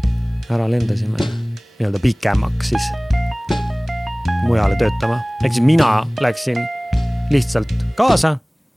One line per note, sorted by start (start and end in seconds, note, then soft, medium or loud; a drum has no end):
0.00 0.39 A#1 medium
0.00 1.16 G#5 medium
0.00 kick medium
0.00 ride medium
0.42 ride medium
0.80 1.16 A#2 medium
0.80 ride medium
1.18 1.54 A#2 medium
1.18 snare loud
1.18 ride medium
1.57 ride medium
1.96 ride medium
2.34 3.06 A#1 medium
2.34 kick medium
2.34 ride medium
2.73 2.92 G#5 loud
2.73 ride medium
2.94 3.11 D#5 medium
3.10 3.28 A#1 medium
3.10 3.31 F5 medium
3.10 kick medium
3.10 ride medium
3.31 3.49 A#5 medium
3.49 4.21 A#1 medium
3.49 3.69 G#5 medium
3.49 snare loud
3.49 ride medium
3.70 3.88 D#5 medium
3.87 4.07 F5 medium
3.87 ride medium
4.07 4.25 A#5 medium
4.25 4.61 F2 medium
4.25 4.45 G#5 loud
4.25 ride medium
4.46 4.64 D#5 medium
4.64 4.99 A#1 medium
4.64 4.83 F5 medium
4.64 kick loud
4.64 ride medium
4.85 5.03 A#5 medium
5.02 5.77 G#5 medium
5.02 ride medium
5.40 5.76 A#2 medium
5.40 ride soft
5.78 6.14 A#2 medium
5.78 snare loud
5.78 ride medium
6.16 6.55 D#5 loud
6.16 ride medium
6.55 8.22 F5 medium
6.55 ride medium
6.93 7.66 A#1 medium
6.93 kick medium
6.93 snare soft
6.93 ride medium
7.31 ride medium
7.69 7.88 A#1 medium
7.69 ride medium
8.08 8.22 A#1 medium
8.08 snare loud
8.08 ride medium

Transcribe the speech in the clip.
ära lendasime nii-öelda pikemaks siis mujale töötama. ehk siis mina läksin lihtsalt kaasa,